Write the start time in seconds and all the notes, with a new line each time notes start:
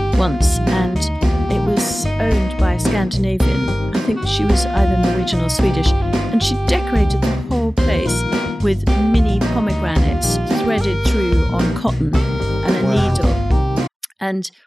Already playing: G1 D#3 G3 A#3 D#4 G4
0.12 F4, kick, snare, closed hi-hat, tambourine
0.41 D#2 D#3 G3 A#3 D#4 G4, kick, closed hi-hat
0.54 A#1
0.67 D#4 G4 A#4, snare, closed hi-hat, tambourine
0.95 D2 D#4, closed hi-hat
1.21 D#2 D#3 G3 A#3 D#4 F4 G4, kick, snare, closed hi-hat, tambourine
1.49 A#1 D#3 G3 A#3 D#4 A#4, closed hi-hat
1.66 F4
1.76 D#4 G4 A#4, snare, closed hi-hat, tambourine
1.90 muted fingered electric bass stroke
2.04 G1 D#4, closed hi-hat
2.31 kick, snare, closed hi-hat, tambourine
2.58 D#2 D#3 G3 A#3 D#4 A#4, kick, closed hi-hat
2.72 A#1
2.85 D#4 G4 A#4, snare, closed hi-hat, tambourine
3.13 B1, closed hi-hat
3.40 C2 D#3 G3 C4 D#4 G4 A#4, kick, snare, closed hi-hat, tambourine
3.68 G1 D#3 G3 C4 D#4 G4, closed hi-hat
3.94 D#4 G4 C5, snare, closed hi-hat, tambourine
4.09 muted fingered electric bass stroke
4.16 F#4
4.22 G1 G4, closed hi-hat
4.35 closed hi-hat
4.49 F4, kick, snare, closed hi-hat, tambourine
4.76 D#2 D#3 G3 C4 D#4 F4, kick, closed hi-hat
4.91 A#1
5.03 D#4 G4 C5, snare, closed hi-hat, tambourine
5.32 B1 D#4, closed hi-hat
5.58 C2 D#3 G3 C4 D#4 G4 A#4, kick, snare, closed hi-hat, tambourine
5.86 G1 D#3 G3 C4 D#4 F4, kick, closed hi-hat
6.02 F4
6.13 D#4 G4 C5, snare, closed hi-hat, tambourine
6.41 G1 G4, closed hi-hat
6.54 closed hi-hat
6.67 kick, snare, closed hi-hat, tambourine
6.95 D#2 D#3 G3 C4 C#4 G4, kick, closed hi-hat
7.02 D#4
7.09 C2, closed hi-hat
7.22 D#4 G4 C5, snare, closed hi-hat, tambourine
7.49 D2, snare, closed hi-hat
7.77 D#2 D#3 G3 A#3 D#4 G4 C5, kick, snare, closed hi-hat, tambourine
8.05 A#1 D#3 G3 A#3 D#4 F4 A#4, closed hi-hat
8.32 A#3 D#4 G4, snare, closed hi-hat, tambourine
8.46 muted fingered electric bass stroke
8.60 G1, closed hi-hat
8.73 closed hi-hat
8.86 G4, kick, snare, closed hi-hat, tambourine
9.14 D#2 D#3 G3 A#3 D#4 F4 G4, kick, closed hi-hat
9.28 A#1, closed hi-hat
9.35 F4
9.41 A#3 D#4 G4, snare, closed hi-hat, tambourine
9.69 D2, snare, closed hi-hat
9.95 D#2 D#3 G3 A#3 D#4 F4 G4, kick, snare, closed hi-hat, tambourine
10.23 A#1 D#3 G3 A#3 D#4 G4, closed hi-hat
10.50 A#3 D#4 G4, snare, closed hi-hat, tambourine
10.54 G4
10.64 muted fingered electric bass stroke
10.77 G1 A#4, closed hi-hat
11.04 kick, snare, closed hi-hat, tambourine
11.31 D#2 D#3 G3 A#3 D#4 A#4, kick, closed hi-hat
11.46 A#1
11.59 A#3 D#4 G4, snare, closed hi-hat, tambourine
11.87 B1, snare, closed hi-hat
12.13 C2 D#3 G3 C4 D#4 G4 A#4, kick, snare, closed hi-hat, tambourine
12.40 G1 D#3 G3 C4 C#4 G4, closed hi-hat
12.47 D#4
12.67 D#4 G4 C5, snare, closed hi-hat, tambourine
12.82 muted fingered electric bass stroke
12.96 F1 G4, closed hi-hat
13.10 closed hi-hat
13.21 G1 F4, kick, snare, closed hi-hat, tambourine
13.50 C3 D#3 G3 C4 D#4 G4 A#4, kick, closed hi-hat
13.76 D#4 F4 G4 C5, snare, closed hi-hat, tambourine